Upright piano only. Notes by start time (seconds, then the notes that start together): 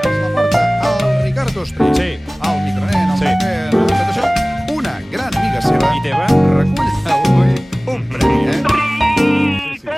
0.05 C5
0.37 D5
0.54 F5
0.85 D5
1.02 D#5
1.79 D3 A3 C4 F#4
2.46 F#5
2.94 A5
3.26 F#5
3.72 F3 A3 A#3 G4
3.91 G5
4.23 F5
5.36 G5
5.64 D#3 A#3 C#4 F#4
5.83 A#5
6.12 G#5
6.29 D#3 A#3 C#4 F#4
6.79 A#5
7.09 G#5
7.24 F#3 A#3 C4 A#4
8.22 D3 A#3 C4 G4 A#5
8.67 C#6
8.71 D6
9.01 A#5
9.16 D3 A#3 C4 A#4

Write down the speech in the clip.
ens la porta el Ricard Ostrell. Sí. El micronen, el Sí. sí. què, no? tot això. Una gran amiga seva I teva? recull avui un premi, eh? Bon dia, Ricard.